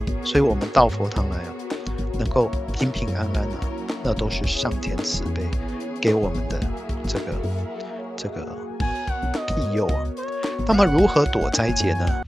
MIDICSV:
0, 0, Header, 1, 6, 480
1, 0, Start_track
1, 0, Key_signature, 5, "minor"
1, 0, Tempo, 545455
1, 65, Time_signature, 4, 2, 24, 8
1, 10761, End_track
2, 0, Start_track
2, 0, Title_t, "Analog synth lead"
2, 0, Program_c, 0, 81
2, 7756, Note_on_c, 0, 80, 102
2, 7994, Note_on_c, 0, 78, 92
2, 8008, Note_off_c, 0, 80, 0
2, 8233, Note_on_c, 0, 75, 89
2, 8246, Note_off_c, 0, 78, 0
2, 8707, Note_off_c, 0, 75, 0
2, 8712, Note_on_c, 0, 75, 93
2, 8819, Note_off_c, 0, 75, 0
2, 8954, Note_on_c, 0, 73, 98
2, 9396, Note_off_c, 0, 73, 0
2, 9434, Note_on_c, 0, 78, 101
2, 10115, Note_off_c, 0, 78, 0
2, 10155, Note_on_c, 0, 80, 102
2, 10631, Note_on_c, 0, 78, 104
2, 10645, Note_off_c, 0, 80, 0
2, 10761, Note_off_c, 0, 78, 0
2, 10761, End_track
3, 0, Start_track
3, 0, Title_t, "Analog polysynth"
3, 0, Program_c, 1, 90
3, 60, Note_on_c, 1, 59, 70
3, 66, Note_on_c, 1, 66, 72
3, 71, Note_on_c, 1, 70, 67
3, 76, Note_on_c, 1, 73, 77
3, 1947, Note_off_c, 1, 59, 0
3, 1950, Note_off_c, 1, 66, 0
3, 1953, Note_off_c, 1, 70, 0
3, 1955, Note_off_c, 1, 73, 0
3, 1981, Note_on_c, 1, 58, 77
3, 1985, Note_on_c, 1, 64, 73
3, 1990, Note_on_c, 1, 66, 76
3, 1995, Note_on_c, 1, 73, 83
3, 3868, Note_off_c, 1, 58, 0
3, 3870, Note_off_c, 1, 64, 0
3, 3872, Note_off_c, 1, 66, 0
3, 3875, Note_off_c, 1, 73, 0
3, 3899, Note_on_c, 1, 59, 73
3, 3902, Note_on_c, 1, 64, 68
3, 3908, Note_on_c, 1, 68, 76
3, 3912, Note_on_c, 1, 73, 87
3, 5787, Note_off_c, 1, 59, 0
3, 5788, Note_off_c, 1, 64, 0
3, 5792, Note_off_c, 1, 68, 0
3, 5794, Note_off_c, 1, 73, 0
3, 5817, Note_on_c, 1, 58, 81
3, 5820, Note_on_c, 1, 66, 72
3, 5826, Note_on_c, 1, 68, 66
3, 5830, Note_on_c, 1, 76, 84
3, 7004, Note_off_c, 1, 76, 0
3, 7025, Note_on_c, 1, 73, 63
3, 7153, Note_off_c, 1, 73, 0
3, 7160, Note_on_c, 1, 75, 70
3, 7260, Note_off_c, 1, 75, 0
3, 7262, Note_on_c, 1, 76, 76
3, 7391, Note_off_c, 1, 76, 0
3, 7396, Note_on_c, 1, 78, 68
3, 7626, Note_off_c, 1, 78, 0
3, 7635, Note_on_c, 1, 80, 68
3, 7706, Note_off_c, 1, 58, 0
3, 7708, Note_off_c, 1, 66, 0
3, 7711, Note_off_c, 1, 68, 0
3, 7735, Note_on_c, 1, 59, 68
3, 7739, Note_on_c, 1, 66, 60
3, 7744, Note_on_c, 1, 70, 65
3, 7748, Note_on_c, 1, 73, 71
3, 7865, Note_off_c, 1, 80, 0
3, 9625, Note_off_c, 1, 59, 0
3, 9627, Note_off_c, 1, 66, 0
3, 9630, Note_off_c, 1, 70, 0
3, 9632, Note_off_c, 1, 73, 0
3, 9659, Note_on_c, 1, 58, 64
3, 9664, Note_on_c, 1, 64, 61
3, 9669, Note_on_c, 1, 66, 60
3, 9673, Note_on_c, 1, 73, 72
3, 10761, Note_off_c, 1, 58, 0
3, 10761, Note_off_c, 1, 64, 0
3, 10761, Note_off_c, 1, 66, 0
3, 10761, Note_off_c, 1, 73, 0
3, 10761, End_track
4, 0, Start_track
4, 0, Title_t, "String section"
4, 0, Program_c, 2, 48
4, 0, Note_on_c, 2, 68, 81
4, 66, Note_on_c, 2, 66, 91
4, 67, Note_on_c, 2, 59, 70
4, 1950, Note_off_c, 2, 68, 0
4, 1967, Note_off_c, 2, 59, 0
4, 1967, Note_off_c, 2, 66, 0
4, 1985, Note_on_c, 2, 54, 77
4, 1985, Note_on_c, 2, 61, 75
4, 1985, Note_on_c, 2, 64, 72
4, 1986, Note_on_c, 2, 70, 89
4, 3886, Note_off_c, 2, 54, 0
4, 3886, Note_off_c, 2, 64, 0
4, 3887, Note_off_c, 2, 70, 0
4, 3907, Note_on_c, 2, 52, 76
4, 3907, Note_on_c, 2, 59, 76
4, 3907, Note_on_c, 2, 68, 91
4, 5790, Note_off_c, 2, 61, 0
4, 5807, Note_off_c, 2, 52, 0
4, 5807, Note_off_c, 2, 59, 0
4, 5824, Note_on_c, 2, 54, 77
4, 5824, Note_on_c, 2, 64, 73
4, 5825, Note_on_c, 2, 70, 87
4, 7711, Note_off_c, 2, 68, 0
4, 7725, Note_off_c, 2, 64, 0
4, 7726, Note_off_c, 2, 54, 0
4, 7726, Note_off_c, 2, 70, 0
4, 10761, End_track
5, 0, Start_track
5, 0, Title_t, "FM bass"
5, 0, Program_c, 3, 39
5, 64, Note_on_c, 3, 32, 105
5, 168, Note_off_c, 3, 32, 0
5, 442, Note_on_c, 3, 35, 84
5, 522, Note_off_c, 3, 35, 0
5, 680, Note_on_c, 3, 32, 105
5, 783, Note_on_c, 3, 44, 92
5, 796, Note_off_c, 3, 32, 0
5, 969, Note_off_c, 3, 44, 0
5, 1025, Note_on_c, 3, 37, 101
5, 1210, Note_off_c, 3, 37, 0
5, 1642, Note_on_c, 3, 32, 81
5, 1723, Note_off_c, 3, 32, 0
5, 1748, Note_on_c, 3, 32, 97
5, 1850, Note_off_c, 3, 32, 0
5, 1881, Note_on_c, 3, 31, 96
5, 1962, Note_off_c, 3, 31, 0
5, 1986, Note_on_c, 3, 30, 109
5, 2089, Note_off_c, 3, 30, 0
5, 2361, Note_on_c, 3, 32, 84
5, 2442, Note_off_c, 3, 32, 0
5, 2601, Note_on_c, 3, 30, 98
5, 2682, Note_off_c, 3, 30, 0
5, 2707, Note_on_c, 3, 42, 98
5, 2946, Note_on_c, 3, 34, 94
5, 2959, Note_off_c, 3, 42, 0
5, 3130, Note_off_c, 3, 34, 0
5, 3561, Note_on_c, 3, 30, 88
5, 3642, Note_off_c, 3, 30, 0
5, 3669, Note_on_c, 3, 30, 96
5, 3771, Note_off_c, 3, 30, 0
5, 3802, Note_on_c, 3, 29, 86
5, 3882, Note_off_c, 3, 29, 0
5, 3906, Note_on_c, 3, 28, 101
5, 4009, Note_off_c, 3, 28, 0
5, 4282, Note_on_c, 3, 30, 98
5, 4362, Note_off_c, 3, 30, 0
5, 4520, Note_on_c, 3, 28, 110
5, 4601, Note_off_c, 3, 28, 0
5, 4625, Note_on_c, 3, 40, 97
5, 4866, Note_on_c, 3, 32, 98
5, 4879, Note_off_c, 3, 40, 0
5, 5050, Note_off_c, 3, 32, 0
5, 5480, Note_on_c, 3, 28, 86
5, 5561, Note_off_c, 3, 28, 0
5, 5585, Note_on_c, 3, 32, 88
5, 5689, Note_off_c, 3, 32, 0
5, 5720, Note_on_c, 3, 31, 90
5, 5801, Note_off_c, 3, 31, 0
5, 5825, Note_on_c, 3, 30, 102
5, 5929, Note_off_c, 3, 30, 0
5, 6199, Note_on_c, 3, 32, 98
5, 6280, Note_off_c, 3, 32, 0
5, 6439, Note_on_c, 3, 30, 98
5, 6520, Note_off_c, 3, 30, 0
5, 6545, Note_on_c, 3, 42, 103
5, 6730, Note_off_c, 3, 42, 0
5, 7746, Note_on_c, 3, 32, 104
5, 7849, Note_off_c, 3, 32, 0
5, 8121, Note_on_c, 3, 35, 84
5, 8202, Note_off_c, 3, 35, 0
5, 8358, Note_on_c, 3, 32, 105
5, 8462, Note_on_c, 3, 44, 98
5, 8476, Note_off_c, 3, 32, 0
5, 8648, Note_off_c, 3, 44, 0
5, 8704, Note_on_c, 3, 37, 103
5, 8889, Note_off_c, 3, 37, 0
5, 9319, Note_on_c, 3, 32, 91
5, 9401, Note_off_c, 3, 32, 0
5, 9425, Note_on_c, 3, 32, 99
5, 9529, Note_off_c, 3, 32, 0
5, 9559, Note_on_c, 3, 31, 94
5, 9641, Note_off_c, 3, 31, 0
5, 9667, Note_on_c, 3, 30, 109
5, 9770, Note_off_c, 3, 30, 0
5, 10042, Note_on_c, 3, 32, 92
5, 10122, Note_off_c, 3, 32, 0
5, 10281, Note_on_c, 3, 30, 103
5, 10362, Note_off_c, 3, 30, 0
5, 10386, Note_on_c, 3, 42, 104
5, 10625, Note_on_c, 3, 34, 98
5, 10638, Note_off_c, 3, 42, 0
5, 10761, Note_off_c, 3, 34, 0
5, 10761, End_track
6, 0, Start_track
6, 0, Title_t, "Drums"
6, 64, Note_on_c, 9, 42, 71
6, 65, Note_on_c, 9, 36, 93
6, 152, Note_off_c, 9, 42, 0
6, 153, Note_off_c, 9, 36, 0
6, 197, Note_on_c, 9, 42, 51
6, 285, Note_off_c, 9, 42, 0
6, 306, Note_on_c, 9, 36, 87
6, 308, Note_on_c, 9, 42, 69
6, 394, Note_off_c, 9, 36, 0
6, 396, Note_off_c, 9, 42, 0
6, 439, Note_on_c, 9, 42, 45
6, 527, Note_off_c, 9, 42, 0
6, 549, Note_on_c, 9, 38, 116
6, 549, Note_on_c, 9, 39, 82
6, 637, Note_off_c, 9, 38, 0
6, 637, Note_off_c, 9, 39, 0
6, 680, Note_on_c, 9, 42, 51
6, 768, Note_off_c, 9, 42, 0
6, 784, Note_on_c, 9, 42, 70
6, 872, Note_off_c, 9, 42, 0
6, 919, Note_on_c, 9, 42, 51
6, 1007, Note_off_c, 9, 42, 0
6, 1023, Note_on_c, 9, 42, 86
6, 1025, Note_on_c, 9, 36, 108
6, 1111, Note_off_c, 9, 42, 0
6, 1113, Note_off_c, 9, 36, 0
6, 1162, Note_on_c, 9, 42, 46
6, 1250, Note_off_c, 9, 42, 0
6, 1268, Note_on_c, 9, 42, 64
6, 1356, Note_off_c, 9, 42, 0
6, 1401, Note_on_c, 9, 42, 45
6, 1489, Note_off_c, 9, 42, 0
6, 1508, Note_on_c, 9, 38, 115
6, 1508, Note_on_c, 9, 39, 92
6, 1596, Note_off_c, 9, 38, 0
6, 1596, Note_off_c, 9, 39, 0
6, 1640, Note_on_c, 9, 42, 51
6, 1728, Note_off_c, 9, 42, 0
6, 1744, Note_on_c, 9, 42, 77
6, 1832, Note_off_c, 9, 42, 0
6, 1879, Note_on_c, 9, 42, 57
6, 1967, Note_off_c, 9, 42, 0
6, 1983, Note_on_c, 9, 42, 78
6, 1985, Note_on_c, 9, 36, 95
6, 2071, Note_off_c, 9, 42, 0
6, 2073, Note_off_c, 9, 36, 0
6, 2117, Note_on_c, 9, 42, 51
6, 2205, Note_off_c, 9, 42, 0
6, 2227, Note_on_c, 9, 36, 87
6, 2227, Note_on_c, 9, 42, 70
6, 2315, Note_off_c, 9, 36, 0
6, 2315, Note_off_c, 9, 42, 0
6, 2361, Note_on_c, 9, 42, 50
6, 2449, Note_off_c, 9, 42, 0
6, 2471, Note_on_c, 9, 38, 115
6, 2471, Note_on_c, 9, 39, 88
6, 2559, Note_off_c, 9, 38, 0
6, 2559, Note_off_c, 9, 39, 0
6, 2602, Note_on_c, 9, 42, 56
6, 2690, Note_off_c, 9, 42, 0
6, 2707, Note_on_c, 9, 42, 78
6, 2795, Note_off_c, 9, 42, 0
6, 2839, Note_on_c, 9, 42, 54
6, 2927, Note_off_c, 9, 42, 0
6, 2942, Note_on_c, 9, 42, 84
6, 2945, Note_on_c, 9, 36, 108
6, 3030, Note_off_c, 9, 42, 0
6, 3033, Note_off_c, 9, 36, 0
6, 3084, Note_on_c, 9, 42, 48
6, 3172, Note_off_c, 9, 42, 0
6, 3186, Note_on_c, 9, 36, 90
6, 3188, Note_on_c, 9, 42, 65
6, 3274, Note_off_c, 9, 36, 0
6, 3276, Note_off_c, 9, 42, 0
6, 3323, Note_on_c, 9, 42, 41
6, 3411, Note_off_c, 9, 42, 0
6, 3429, Note_on_c, 9, 38, 120
6, 3429, Note_on_c, 9, 39, 88
6, 3517, Note_off_c, 9, 38, 0
6, 3517, Note_off_c, 9, 39, 0
6, 3559, Note_on_c, 9, 42, 55
6, 3647, Note_off_c, 9, 42, 0
6, 3665, Note_on_c, 9, 42, 73
6, 3753, Note_off_c, 9, 42, 0
6, 3800, Note_on_c, 9, 42, 57
6, 3888, Note_off_c, 9, 42, 0
6, 3905, Note_on_c, 9, 42, 79
6, 3906, Note_on_c, 9, 36, 98
6, 3993, Note_off_c, 9, 42, 0
6, 3994, Note_off_c, 9, 36, 0
6, 4040, Note_on_c, 9, 42, 50
6, 4128, Note_off_c, 9, 42, 0
6, 4148, Note_on_c, 9, 36, 76
6, 4150, Note_on_c, 9, 42, 66
6, 4236, Note_off_c, 9, 36, 0
6, 4238, Note_off_c, 9, 42, 0
6, 4282, Note_on_c, 9, 42, 47
6, 4370, Note_off_c, 9, 42, 0
6, 4391, Note_on_c, 9, 38, 108
6, 4391, Note_on_c, 9, 39, 89
6, 4479, Note_off_c, 9, 38, 0
6, 4479, Note_off_c, 9, 39, 0
6, 4521, Note_on_c, 9, 42, 52
6, 4609, Note_off_c, 9, 42, 0
6, 4625, Note_on_c, 9, 42, 67
6, 4713, Note_off_c, 9, 42, 0
6, 4760, Note_on_c, 9, 42, 54
6, 4848, Note_off_c, 9, 42, 0
6, 4863, Note_on_c, 9, 42, 87
6, 4865, Note_on_c, 9, 36, 109
6, 4951, Note_off_c, 9, 42, 0
6, 4953, Note_off_c, 9, 36, 0
6, 5002, Note_on_c, 9, 42, 47
6, 5090, Note_off_c, 9, 42, 0
6, 5106, Note_on_c, 9, 42, 69
6, 5194, Note_off_c, 9, 42, 0
6, 5242, Note_on_c, 9, 42, 45
6, 5330, Note_off_c, 9, 42, 0
6, 5349, Note_on_c, 9, 38, 117
6, 5349, Note_on_c, 9, 39, 88
6, 5437, Note_off_c, 9, 38, 0
6, 5437, Note_off_c, 9, 39, 0
6, 5479, Note_on_c, 9, 42, 51
6, 5567, Note_off_c, 9, 42, 0
6, 5583, Note_on_c, 9, 42, 79
6, 5671, Note_off_c, 9, 42, 0
6, 5718, Note_on_c, 9, 42, 55
6, 5806, Note_off_c, 9, 42, 0
6, 5823, Note_on_c, 9, 42, 74
6, 5824, Note_on_c, 9, 36, 98
6, 5911, Note_off_c, 9, 42, 0
6, 5912, Note_off_c, 9, 36, 0
6, 5957, Note_on_c, 9, 42, 50
6, 6045, Note_off_c, 9, 42, 0
6, 6065, Note_on_c, 9, 42, 72
6, 6066, Note_on_c, 9, 36, 82
6, 6153, Note_off_c, 9, 42, 0
6, 6154, Note_off_c, 9, 36, 0
6, 6197, Note_on_c, 9, 42, 46
6, 6285, Note_off_c, 9, 42, 0
6, 6307, Note_on_c, 9, 38, 104
6, 6307, Note_on_c, 9, 39, 84
6, 6395, Note_off_c, 9, 38, 0
6, 6395, Note_off_c, 9, 39, 0
6, 6438, Note_on_c, 9, 42, 53
6, 6526, Note_off_c, 9, 42, 0
6, 6541, Note_on_c, 9, 46, 74
6, 6629, Note_off_c, 9, 46, 0
6, 6675, Note_on_c, 9, 42, 53
6, 6763, Note_off_c, 9, 42, 0
6, 7745, Note_on_c, 9, 36, 104
6, 7745, Note_on_c, 9, 49, 94
6, 7833, Note_off_c, 9, 36, 0
6, 7833, Note_off_c, 9, 49, 0
6, 7877, Note_on_c, 9, 42, 54
6, 7965, Note_off_c, 9, 42, 0
6, 7986, Note_on_c, 9, 36, 80
6, 7987, Note_on_c, 9, 42, 71
6, 8074, Note_off_c, 9, 36, 0
6, 8075, Note_off_c, 9, 42, 0
6, 8116, Note_on_c, 9, 42, 48
6, 8204, Note_off_c, 9, 42, 0
6, 8227, Note_on_c, 9, 38, 109
6, 8227, Note_on_c, 9, 39, 89
6, 8315, Note_off_c, 9, 38, 0
6, 8315, Note_off_c, 9, 39, 0
6, 8356, Note_on_c, 9, 42, 57
6, 8444, Note_off_c, 9, 42, 0
6, 8460, Note_on_c, 9, 42, 79
6, 8548, Note_off_c, 9, 42, 0
6, 8596, Note_on_c, 9, 42, 55
6, 8684, Note_off_c, 9, 42, 0
6, 8701, Note_on_c, 9, 42, 89
6, 8704, Note_on_c, 9, 36, 111
6, 8789, Note_off_c, 9, 42, 0
6, 8792, Note_off_c, 9, 36, 0
6, 8842, Note_on_c, 9, 42, 45
6, 8930, Note_off_c, 9, 42, 0
6, 8947, Note_on_c, 9, 42, 69
6, 9035, Note_off_c, 9, 42, 0
6, 9082, Note_on_c, 9, 42, 44
6, 9170, Note_off_c, 9, 42, 0
6, 9189, Note_on_c, 9, 38, 126
6, 9189, Note_on_c, 9, 39, 99
6, 9277, Note_off_c, 9, 38, 0
6, 9277, Note_off_c, 9, 39, 0
6, 9320, Note_on_c, 9, 42, 54
6, 9408, Note_off_c, 9, 42, 0
6, 9425, Note_on_c, 9, 42, 77
6, 9513, Note_off_c, 9, 42, 0
6, 9562, Note_on_c, 9, 42, 59
6, 9650, Note_off_c, 9, 42, 0
6, 9666, Note_on_c, 9, 36, 101
6, 9667, Note_on_c, 9, 42, 90
6, 9754, Note_off_c, 9, 36, 0
6, 9755, Note_off_c, 9, 42, 0
6, 9802, Note_on_c, 9, 42, 50
6, 9890, Note_off_c, 9, 42, 0
6, 9907, Note_on_c, 9, 36, 94
6, 9909, Note_on_c, 9, 42, 79
6, 9995, Note_off_c, 9, 36, 0
6, 9997, Note_off_c, 9, 42, 0
6, 10041, Note_on_c, 9, 42, 47
6, 10129, Note_off_c, 9, 42, 0
6, 10151, Note_on_c, 9, 38, 109
6, 10151, Note_on_c, 9, 39, 97
6, 10239, Note_off_c, 9, 38, 0
6, 10239, Note_off_c, 9, 39, 0
6, 10281, Note_on_c, 9, 42, 56
6, 10369, Note_off_c, 9, 42, 0
6, 10385, Note_on_c, 9, 42, 75
6, 10473, Note_off_c, 9, 42, 0
6, 10517, Note_on_c, 9, 42, 55
6, 10605, Note_off_c, 9, 42, 0
6, 10622, Note_on_c, 9, 42, 93
6, 10624, Note_on_c, 9, 36, 124
6, 10710, Note_off_c, 9, 42, 0
6, 10712, Note_off_c, 9, 36, 0
6, 10761, End_track
0, 0, End_of_file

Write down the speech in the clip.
所以我们到佛堂来啊，能够平平安安呢，那都是上天慈悲给我们的这个这个庇佑啊。那么如何躲灾劫呢？